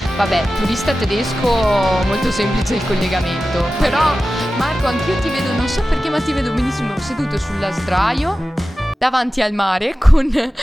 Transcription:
Already playing: distorted electric guitar F3, overdriven electric guitar C4 F4 A4
0.04 picked electric bass F2, distorted electric guitar A3 C4 F4, trumpet G4, synth bell G5, kick, tambourine, crash
0.16 tambourine
0.24 picked electric bass F1, distorted electric guitar F3 A3 C4 F4, overdriven electric guitar A4, tambourine, crash
0.44 picked electric bass F2, distorted electric guitar A3 C4 F4, overdriven electric guitar A4, trumpet A4, synth bell A5, kick, tambourine, crash
0.48 overdriven electric guitar F4
0.56 tambourine
0.64 picked electric bass F1, distorted electric guitar F3 A3 C4 F4, snare, tambourine, crash
0.68 overdriven electric guitar A4
0.83 picked electric bass F2, distorted electric guitar A3 C4 F4, overdriven electric guitar A4, tambourine, crash
0.88 overdriven electric guitar F4
1.03 picked electric bass C2, distorted electric guitar E3 C4 E4 G4, overdriven electric guitar G3, kick, crash
1.22 picked electric bass C3, distorted electric guitar C4 E4 G4, tambourine, crash
1.35 tambourine
1.42 picked electric bass C2, distorted electric guitar E3 C4 E4 G4, overdriven electric guitar G3, snare, tambourine, crash
1.62 picked electric bass C3, distorted electric guitar C4 E4 G4, trumpet A#4, synth bell A#5, kick, tambourine, crash
1.82 picked electric bass C2, distorted electric guitar E3 C4 E4 G4, overdriven electric guitar G3, tambourine, crash
2.02 picked electric bass C3, distorted electric guitar C4 E4 G4, trumpet C5, synth bell C6, kick, tambourine, crash
2.13 tambourine
2.22 picked electric bass C2, distorted electric guitar E3 C4 E4 G4, overdriven electric guitar G3, snare, tambourine, crash
2.41 picked electric bass C3, distorted electric guitar C4 E4 G4, crash
2.61 picked electric bass C2, distorted electric guitar F3 G#3 C4 G#4, kick, crash
2.81 picked electric bass C3, distorted electric guitar G#3 C4 G#4, tambourine, crash
3.00 picked electric bass C2, distorted electric guitar F3 G#3 C4 G#4, snare, tambourine, crash
3.21 picked electric bass C3, distorted electric guitar G#3 C4 G#4, trumpet E4, synth bell E5, kick, tambourine, crash
3.32 tambourine
3.40 picked electric bass C2, distorted electric guitar F3 G#3 C4 G#4, tambourine, crash
3.60 picked electric bass C3, distorted electric guitar G#3 C4 G#4, trumpet F4, synth bell F5, kick, tambourine, crash
3.72 tambourine
3.79 picked electric bass C2, distorted electric guitar F3 G#3 C4 G#4, snare, tambourine, crash
3.99 picked electric bass C2, distorted electric guitar G#3 C4 G#4, tambourine, crash
4.11 trumpet G4, synth bell G5
4.18 picked electric bass A#1, distorted electric guitar F3 A#3 D4 F4, trumpet A4, synth bell A5, kick, tambourine, crash
4.31 tambourine
4.39 picked electric bass A#2, distorted electric guitar A#3 D4 F4, tambourine, crash
4.51 trumpet A#4, synth bell A#5, tambourine
4.59 picked electric bass A#1, distorted electric guitar F3 A#3 D4 F4, trumpet C5, synth bell C6, snare, tambourine, crash
4.71 tambourine
4.79 picked electric bass E2, distorted electric guitar A#3 D4 F4, trumpet C#5, synth bell C#6, kick, tambourine, crash
4.98 picked electric bass A1, distorted electric guitar E3 A3 C#4, tambourine, crash
5.03 overdriven electric guitar G4
5.18 picked electric bass A2, distorted electric guitar A3 C#4, overdriven electric guitar G4, kick, crash
5.22 overdriven electric guitar C#4
5.29 tambourine
5.37 picked electric bass G2, distorted electric guitar E3 A3 C#4, snare, tambourine
5.43 overdriven electric guitar G4
5.49 tambourine
5.57 picked electric bass E2, distorted electric guitar A3 C#4, overdriven electric guitar G4, trumpet B4, floor tom
5.69 tambourine
5.78 picked electric bass D2, trumpet A4, kick, crash
5.99 picked electric bass D3
6.18 picked electric bass D2, snare, open hi-hat
6.38 picked electric bass D3, kick
6.57 picked electric bass D2, trumpet G4, kick, open hi-hat
6.78 picked electric bass D3
6.97 picked electric bass D2, trumpet F4, snare, open hi-hat
7.18 picked electric bass D3, trumpet D4
7.37 picked electric bass E2, kick, open hi-hat
7.59 picked electric bass E3
7.77 picked electric bass E2, snare, open hi-hat
7.97 picked electric bass E3, kick
8.18 picked electric bass E2, kick, open hi-hat
8.38 picked electric bass E3
8.57 picked electric bass E2, snare, open hi-hat
8.77 picked electric bass A1, trumpet D5

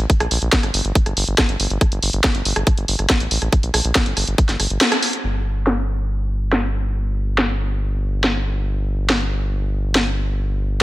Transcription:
0.10 kick, closed hi-hat
0.20 analog synth bass A#1, cross-stick, closed hi-hat
0.31 analog synth bass A#1, open hi-hat
0.42 analog synth bass A#1, closed hi-hat
0.53 kick, snare, closed hi-hat
0.63 analog synth bass G1, cross-stick, closed hi-hat
0.74 analog synth bass G1, open hi-hat
0.85 analog synth bass G1, closed hi-hat
0.95 kick, closed hi-hat
1.06 analog synth bass G1, cross-stick, closed hi-hat
1.17 analog synth bass G1, open hi-hat
1.28 analog synth bass G1, closed hi-hat
1.38 kick, cross-stick, snare, closed hi-hat
1.49 analog synth bass G1, closed hi-hat
1.60 analog synth bass G1, open hi-hat
1.70 analog synth bass G1, closed hi-hat
1.81 kick, cross-stick, closed hi-hat
1.92 analog synth bass G1, closed hi-hat
2.03 analog synth bass G1, open hi-hat
2.13 analog synth bass G1, closed hi-hat
2.24 kick, cross-stick, snare, closed hi-hat
2.35 analog synth bass G1, closed hi-hat
2.45 analog synth bass G1, open hi-hat
2.56 analog synth bass G1, cross-stick, closed hi-hat
2.67 kick, closed hi-hat
2.78 analog synth bass G1, closed hi-hat
2.88 analog synth bass G1, open hi-hat
2.99 analog synth bass G1, cross-stick, closed hi-hat
3.10 kick, snare, closed hi-hat
3.20 analog synth bass A1, closed hi-hat
3.31 analog synth bass A1, open hi-hat
3.42 analog synth bass A1, cross-stick, closed hi-hat
3.53 kick, closed hi-hat
3.63 analog synth bass A#1, closed hi-hat
3.74 analog synth bass A#1, cross-stick, open hi-hat
3.85 analog synth bass A#1, closed hi-hat
3.95 kick, snare, closed hi-hat
4.06 analog synth bass G1, closed hi-hat
4.17 analog synth bass G1, cross-stick, open hi-hat
4.28 analog synth bass G1, closed hi-hat
4.38 kick, closed hi-hat
4.49 analog synth bass G1, snare, closed hi-hat
4.60 analog synth bass G1, cross-stick, open hi-hat
4.70 analog synth bass G1, closed hi-hat
4.81 snare, closed hi-hat
4.92 cross-stick, closed hi-hat
5.02 open hi-hat
5.13 closed hi-hat
5.24 analog synth bass G1
5.67 snare
6.53 snare
7.38 snare
8.24 snare
9.10 snare
9.95 snare

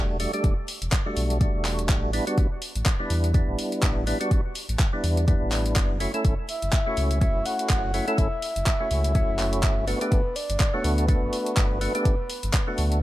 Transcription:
Already playing: sub bass E1, tonewheel organ G3 A3 D4 F#4
0.20 tonewheel organ G3 A3 D4 F#4, open hi-hat
0.33 tonewheel organ G3 A3 D4 G4, closed hi-hat
0.44 sub bass E1, kick, closed hi-hat
0.68 open hi-hat
0.82 sub bass E1, closed hi-hat
0.92 kick, clap, closed hi-hat
1.06 tonewheel organ G3 A3 D4 F#4
1.17 sub bass B1, open hi-hat
1.30 closed hi-hat
1.40 tonewheel organ G3 A3 D4 F#4, kick, closed hi-hat
1.54 sub bass E1
1.65 clap, open hi-hat
1.79 closed hi-hat
1.89 sub bass A1, kick, clap, closed hi-hat
2.13 tonewheel organ G3 B3 D4 E4, open hi-hat
2.27 tonewheel organ G3 B3 D4 F#4, closed hi-hat
2.38 sub bass A1, kick, closed hi-hat
2.62 open hi-hat
2.76 sub bass A1, closed hi-hat
2.86 kick, clap, closed hi-hat
2.99 tonewheel organ G3 B3 D4 E4
3.10 sub bass E2, open hi-hat
3.24 closed hi-hat
3.34 tonewheel organ G3 B3 D4 E4, kick, closed hi-hat
3.48 sub bass A1
3.59 open hi-hat
3.72 closed hi-hat
3.83 sub bass A1, kick, clap, closed hi-hat
4.07 tonewheel organ G3 B3 D4 E4, open hi-hat
4.20 tonewheel organ G3 B3 D4 F#4, closed hi-hat
4.31 sub bass A1, kick, closed hi-hat
4.55 open hi-hat
4.69 sub bass A1, closed hi-hat
4.79 kick, clap, closed hi-hat
4.93 tonewheel organ G3 B3 D4 E4
5.04 sub bass E2, open hi-hat
5.17 closed hi-hat
5.27 tonewheel organ G3 B3 D4 E4, kick, closed hi-hat
5.42 sub bass A1
5.52 clap, open hi-hat
5.66 closed hi-hat
5.76 sub bass F#1, kick, clap, closed hi-hat
6.00 tonewheel organ A3 C#4 E4 F#4, open hi-hat
6.14 tonewheel organ A3 C#4 E4 A4, closed hi-hat
6.25 sub bass F#1, kick, closed hi-hat
6.49 soft synth lead E5, open hi-hat
6.62 sub bass F#1, closed hi-hat
6.73 kick, clap, closed hi-hat
6.86 tonewheel organ A3 C#4 E4 F#4
6.97 sub bass C#2, open hi-hat
7.11 closed hi-hat
7.21 tonewheel organ A3 C#4 E4 F#4, soft synth lead E5, kick, closed hi-hat
7.35 sub bass F#1
7.46 soft synth lead F#5, open hi-hat
7.59 closed hi-hat
7.70 sub bass F#1, kick, clap, closed hi-hat
7.94 tonewheel organ A3 C#4 E4 F#4, open hi-hat
8.07 tonewheel organ A3 C#4 E4 A4, closed hi-hat
8.18 sub bass F#1, soft synth lead E5, kick, closed hi-hat
8.42 open hi-hat
8.56 sub bass F#1, closed hi-hat
8.66 kick, clap, closed hi-hat
8.80 tonewheel organ A3 C#4 E4 F#4
8.91 sub bass C#2, open hi-hat
9.04 closed hi-hat
9.14 tonewheel organ A3 C#4 E4 F#4, kick, closed hi-hat
9.29 sub bass F#1
9.39 clap, open hi-hat
9.53 closed hi-hat
9.63 sub bass G1, kick, clap, closed hi-hat
9.87 tonewheel organ A3 B3 D4 F#4, soft synth lead B4, open hi-hat
10.01 tonewheel organ A3 B3 D4 G4, closed hi-hat
10.12 sub bass G1, kick, closed hi-hat
10.36 soft synth lead D5, open hi-hat
10.50 sub bass G1, closed hi-hat
10.60 kick, clap, closed hi-hat
10.74 tonewheel organ A3 B3 D4 F#4, soft synth lead C#5
10.84 sub bass D2, soft synth lead B4, open hi-hat
10.98 closed hi-hat
11.08 tonewheel organ A3 B3 D4 F#4, kick, closed hi-hat
11.22 sub bass G1
11.33 open hi-hat
11.46 closed hi-hat
11.57 sub bass G1, kick, clap, closed hi-hat
11.81 tonewheel organ A3 B3 D4 F#4, open hi-hat
11.95 tonewheel organ A3 B3 D4 G4, closed hi-hat
12.05 sub bass G1, kick, closed hi-hat
12.30 open hi-hat
12.43 sub bass G1, closed hi-hat
12.54 kick, clap, closed hi-hat
12.67 tonewheel organ A3 B3 D4 F#4
12.78 sub bass D2, open hi-hat
12.92 closed hi-hat

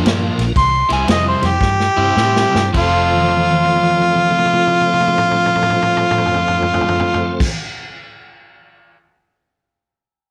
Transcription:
Already playing: tonewheel organ F3 A#3 D4 F4 A#4
0.05 fingered electric bass G2, overdriven electric guitar A#2 F3 A#3 D4, snare, ride
0.38 fingered electric bass A#1, snare, ride
0.56 fingered electric bass C2, harmonica C6, kick, snare, ride
0.89 fingered electric bass C2, overdriven electric guitar C3 G3 C4 E4, harmonica G#5, snare, ride
1.06 fingered electric bass F2, overdriven electric guitar C3 G3 C4 E4, harmonica D#5, snare, ride
1.28 harmonica C5
1.41 fingered electric bass F2, tonewheel organ G3 C4 E4 G4 C5, snare, ride
1.46 harmonica G4
1.61 fingered electric bass G2, kick, snare
1.80 snare
1.97 fingered electric bass G2, overdriven electric guitar C3 G3 C4 E4, tonewheel organ G3 C4 E4 G4 C5
2.16 fingered electric bass A2, overdriven electric guitar C3 G3 C4 E4, snare
2.36 snare
2.55 fingered electric bass G2, snare
2.69 tonewheel organ A3 C4
2.73 fingered electric bass F1, overdriven electric guitar F3 C4 F4, tonewheel organ F4, kick, crash
2.77 harmonica F4, overdriven electric guitar A4, tonewheel organ A4
2.81 tonewheel organ C5
3.13 high tom
3.21 high tom
3.28 high tom
3.37 high tom
3.51 high tom
3.65 high tom
3.76 high tom
3.83 high tom
3.90 high tom
4.02 high tom
4.16 mid tom
4.30 mid tom
4.38 mid tom
4.45 mid tom
4.53 mid tom
4.67 mid tom
4.81 mid tom
4.93 mid tom
5.00 mid tom
5.08 mid tom
5.18 mid tom
5.31 mid tom
5.46 mid tom
5.55 mid tom
5.62 mid tom
5.70 mid tom
5.82 mid tom
5.97 mid tom
6.11 mid tom
6.18 mid tom
6.26 floor tom
6.34 floor tom
6.48 floor tom
6.62 floor tom
6.74 floor tom
6.81 floor tom
6.88 floor tom
7.00 floor tom
7.14 floor tom
7.40 kick, crash

